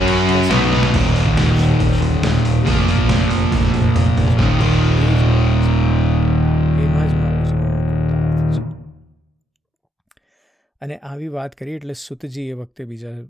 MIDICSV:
0, 0, Header, 1, 4, 480
1, 0, Start_track
1, 0, Key_signature, -6, "minor"
1, 0, Tempo, 432588
1, 1033, Time_signature, 4, 2, 24, 8
1, 12287, End_track
2, 0, Start_track
2, 0, Title_t, "Distorted electric guitar"
2, 0, Program_c, 0, 30
2, 0, Note_on_c, 0, 54, 85
2, 0, Note_on_c, 0, 61, 93
2, 0, Note_on_c, 0, 66, 92
2, 549, Note_off_c, 0, 54, 0
2, 552, Note_off_c, 0, 61, 0
2, 554, Note_off_c, 0, 66, 0
2, 555, Note_on_c, 0, 47, 92
2, 565, Note_on_c, 0, 54, 90
2, 572, Note_on_c, 0, 59, 104
2, 1025, Note_off_c, 0, 47, 0
2, 1030, Note_off_c, 0, 54, 0
2, 1030, Note_on_c, 0, 39, 75
2, 1034, Note_off_c, 0, 59, 0
2, 1054, Note_on_c, 0, 46, 89
2, 1074, Note_on_c, 0, 51, 94
2, 2924, Note_off_c, 0, 46, 0
2, 2931, Note_off_c, 0, 39, 0
2, 2937, Note_on_c, 0, 46, 81
2, 2953, Note_off_c, 0, 51, 0
2, 2958, Note_on_c, 0, 53, 78
2, 2975, Note_on_c, 0, 58, 81
2, 4849, Note_off_c, 0, 46, 0
2, 4854, Note_on_c, 0, 39, 82
2, 4860, Note_off_c, 0, 53, 0
2, 4868, Note_off_c, 0, 58, 0
2, 4876, Note_on_c, 0, 46, 85
2, 4897, Note_on_c, 0, 51, 83
2, 5088, Note_off_c, 0, 39, 0
2, 5093, Note_on_c, 0, 39, 84
2, 5114, Note_off_c, 0, 46, 0
2, 5119, Note_on_c, 0, 46, 89
2, 5133, Note_off_c, 0, 51, 0
2, 5137, Note_on_c, 0, 51, 87
2, 9484, Note_off_c, 0, 39, 0
2, 9510, Note_off_c, 0, 46, 0
2, 9529, Note_off_c, 0, 51, 0
2, 12287, End_track
3, 0, Start_track
3, 0, Title_t, "Picked electric bass"
3, 0, Program_c, 1, 34
3, 0, Note_on_c, 1, 42, 98
3, 512, Note_off_c, 1, 42, 0
3, 551, Note_on_c, 1, 35, 91
3, 997, Note_off_c, 1, 35, 0
3, 1042, Note_on_c, 1, 27, 85
3, 1366, Note_off_c, 1, 27, 0
3, 1513, Note_on_c, 1, 27, 81
3, 1676, Note_off_c, 1, 27, 0
3, 1760, Note_on_c, 1, 27, 77
3, 1920, Note_off_c, 1, 27, 0
3, 1997, Note_on_c, 1, 27, 82
3, 2158, Note_off_c, 1, 27, 0
3, 2224, Note_on_c, 1, 27, 85
3, 2389, Note_off_c, 1, 27, 0
3, 2467, Note_on_c, 1, 27, 80
3, 2631, Note_off_c, 1, 27, 0
3, 2707, Note_on_c, 1, 27, 77
3, 2871, Note_off_c, 1, 27, 0
3, 2953, Note_on_c, 1, 29, 87
3, 3279, Note_off_c, 1, 29, 0
3, 3417, Note_on_c, 1, 29, 81
3, 3584, Note_off_c, 1, 29, 0
3, 3655, Note_on_c, 1, 29, 75
3, 3823, Note_off_c, 1, 29, 0
3, 3905, Note_on_c, 1, 29, 78
3, 4070, Note_off_c, 1, 29, 0
3, 4141, Note_on_c, 1, 29, 80
3, 4308, Note_off_c, 1, 29, 0
3, 4385, Note_on_c, 1, 29, 76
3, 4550, Note_off_c, 1, 29, 0
3, 4627, Note_on_c, 1, 29, 67
3, 4792, Note_off_c, 1, 29, 0
3, 4866, Note_on_c, 1, 27, 73
3, 5002, Note_off_c, 1, 27, 0
3, 5107, Note_on_c, 1, 27, 80
3, 9454, Note_off_c, 1, 27, 0
3, 12287, End_track
4, 0, Start_track
4, 0, Title_t, "Drums"
4, 85, Note_on_c, 9, 49, 91
4, 196, Note_off_c, 9, 49, 0
4, 319, Note_on_c, 9, 49, 68
4, 430, Note_off_c, 9, 49, 0
4, 562, Note_on_c, 9, 49, 90
4, 563, Note_on_c, 9, 38, 120
4, 673, Note_off_c, 9, 49, 0
4, 674, Note_off_c, 9, 38, 0
4, 808, Note_on_c, 9, 38, 68
4, 919, Note_off_c, 9, 38, 0
4, 920, Note_on_c, 9, 38, 99
4, 1031, Note_off_c, 9, 38, 0
4, 1041, Note_on_c, 9, 36, 112
4, 1041, Note_on_c, 9, 46, 64
4, 1041, Note_on_c, 9, 57, 96
4, 1152, Note_off_c, 9, 36, 0
4, 1152, Note_off_c, 9, 46, 0
4, 1152, Note_off_c, 9, 57, 0
4, 1286, Note_on_c, 9, 46, 47
4, 1397, Note_off_c, 9, 46, 0
4, 1401, Note_on_c, 9, 36, 77
4, 1512, Note_off_c, 9, 36, 0
4, 1523, Note_on_c, 9, 46, 62
4, 1524, Note_on_c, 9, 38, 106
4, 1634, Note_off_c, 9, 46, 0
4, 1635, Note_off_c, 9, 38, 0
4, 1765, Note_on_c, 9, 46, 46
4, 1876, Note_off_c, 9, 46, 0
4, 1999, Note_on_c, 9, 36, 92
4, 2000, Note_on_c, 9, 46, 61
4, 2109, Note_off_c, 9, 36, 0
4, 2111, Note_off_c, 9, 46, 0
4, 2242, Note_on_c, 9, 46, 47
4, 2353, Note_off_c, 9, 46, 0
4, 2478, Note_on_c, 9, 46, 67
4, 2479, Note_on_c, 9, 38, 108
4, 2589, Note_off_c, 9, 46, 0
4, 2590, Note_off_c, 9, 38, 0
4, 2720, Note_on_c, 9, 46, 47
4, 2831, Note_off_c, 9, 46, 0
4, 2954, Note_on_c, 9, 36, 101
4, 2961, Note_on_c, 9, 46, 67
4, 3065, Note_off_c, 9, 36, 0
4, 3072, Note_off_c, 9, 46, 0
4, 3198, Note_on_c, 9, 46, 47
4, 3309, Note_off_c, 9, 46, 0
4, 3312, Note_on_c, 9, 36, 74
4, 3423, Note_off_c, 9, 36, 0
4, 3431, Note_on_c, 9, 46, 64
4, 3432, Note_on_c, 9, 38, 98
4, 3542, Note_off_c, 9, 46, 0
4, 3543, Note_off_c, 9, 38, 0
4, 3668, Note_on_c, 9, 46, 50
4, 3779, Note_off_c, 9, 46, 0
4, 3908, Note_on_c, 9, 36, 94
4, 3909, Note_on_c, 9, 46, 61
4, 3910, Note_on_c, 9, 38, 51
4, 4019, Note_off_c, 9, 36, 0
4, 4020, Note_off_c, 9, 46, 0
4, 4021, Note_off_c, 9, 38, 0
4, 4025, Note_on_c, 9, 38, 53
4, 4136, Note_off_c, 9, 38, 0
4, 4147, Note_on_c, 9, 46, 41
4, 4147, Note_on_c, 9, 48, 62
4, 4258, Note_off_c, 9, 46, 0
4, 4258, Note_off_c, 9, 48, 0
4, 4265, Note_on_c, 9, 48, 51
4, 4376, Note_off_c, 9, 48, 0
4, 4392, Note_on_c, 9, 46, 59
4, 4392, Note_on_c, 9, 47, 77
4, 4503, Note_off_c, 9, 46, 0
4, 4503, Note_off_c, 9, 47, 0
4, 4511, Note_on_c, 9, 45, 63
4, 4622, Note_off_c, 9, 45, 0
4, 4631, Note_on_c, 9, 43, 79
4, 4631, Note_on_c, 9, 46, 41
4, 4742, Note_off_c, 9, 43, 0
4, 4742, Note_off_c, 9, 46, 0
4, 4746, Note_on_c, 9, 43, 74
4, 4857, Note_off_c, 9, 43, 0
4, 4867, Note_on_c, 9, 36, 87
4, 4870, Note_on_c, 9, 38, 74
4, 4978, Note_off_c, 9, 36, 0
4, 4981, Note_off_c, 9, 38, 0
4, 5109, Note_on_c, 9, 36, 89
4, 5111, Note_on_c, 9, 57, 76
4, 5220, Note_off_c, 9, 36, 0
4, 5222, Note_off_c, 9, 57, 0
4, 12287, End_track
0, 0, End_of_file